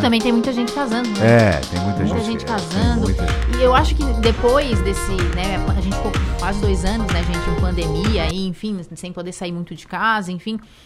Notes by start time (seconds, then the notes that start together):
Already playing: F4 G5
0.10 tambourine
0.20 G#3 G4 G#4 C5 D#5 G5, snare, open hi-hat, tambourine
0.33 tambourine
0.44 kick, snare, tambourine
0.57 C#3 F4 G#4 C5 C#5 F5
0.68 snare, open hi-hat, tambourine
0.81 tambourine
0.91 C#3 F4 G#4 C5 C#5 F5, kick, snare, tambourine
1.04 F4, snare
1.15 A#4, snare, open hi-hat, tambourine
1.28 C#3 F4 G#4 C5 C#5 F5, snare, tambourine
1.39 kick, snare, tambourine
1.52 snare
1.63 snare, open hi-hat, tambourine
1.76 C#3 F4 G#4 C5 C#5 F5, snare, tambourine
2.10 C#3 F4 G#4 C5 C#5 F5
2.47 C#3 F4 G#4 C5 C#5 F5, snare
2.58 snare
2.71 snare
2.82 A#1 A#3 G4 A#4 C5 C#5 F5 C6, kick, closed hi-hat, crash, tambourine
3.06 closed hi-hat, open hi-hat, tambourine
3.18 A#1 A#3 G4 A#4 C5 C#5 F5, tambourine
3.29 kick, snare, clap, closed hi-hat, tambourine
3.42 finger snap
3.53 F4, finger snap, closed hi-hat, open hi-hat, tambourine
3.66 A#1 A#3 G4 A#4 C5 C#5 F5, tambourine
3.77 kick, closed hi-hat, tambourine
3.90 tambourine
4.01 A#1 A#3 G4 A#4 C5 C#5 F5, closed hi-hat, open hi-hat, tambourine
4.14 tambourine
4.24 kick, snare, clap, open hi-hat, tambourine
4.37 D#1 D#3 G4 A#4 C#5 D#5 F5
4.48 closed hi-hat, open hi-hat, tambourine
4.61 finger snap, tambourine
4.72 D#1 D#3 F4 G4 A#4 C#5 D#5 F5, kick, closed hi-hat, tambourine
4.85 F4, closed hi-hat, tambourine
4.96 F4, snare, closed hi-hat, open hi-hat, tambourine
5.09 D#1 D#3 G4 A#4 C#5 D#5 F5, tambourine
5.19 kick, snare, clap, closed hi-hat, tambourine
5.33 finger snap
5.43 D#4, closed hi-hat, open hi-hat, tambourine
5.57 D#1 D#3 D#4 G4 A#4 C#5 D#5 F5, tambourine
5.68 kick, closed hi-hat, tambourine
5.81 snare, tambourine
5.91 D#1 D#3 C#4 G4 A#4 C#5 D#5 F5, closed hi-hat, open hi-hat, tambourine
6.04 C#4, closed hi-hat, tambourine
6.14 kick, snare, clap, closed hi-hat, tambourine
6.28 D#1 D#3 G4 A#4 C#5 D#5 F5, closed hi-hat
6.38 closed hi-hat, open hi-hat, tambourine
6.52 closed hi-hat, tambourine
6.63 G#1 G#3 G4 G#4 C5 D#5 G5, kick, closed hi-hat, tambourine
6.87 closed hi-hat, open hi-hat, tambourine
6.99 G#1 G#3 G4 G#4 C5 D#5 G5, tambourine
7.10 kick, snare, clap, closed hi-hat, tambourine
7.23 finger snap
7.34 F4, finger snap, closed hi-hat, open hi-hat, tambourine
7.47 G#1 G#3 G4 G#4 C5 D#5 G5, tambourine
7.58 kick, closed hi-hat, tambourine
7.71 tambourine
7.82 G#1 G#3 G4 G#4 C5 D#5 G5, closed hi-hat, open hi-hat, tambourine
7.95 tambourine
8.05 kick, snare, clap, open hi-hat, tambourine
8.18 C#2 C#3 F4 G#4 C5 C#5 F5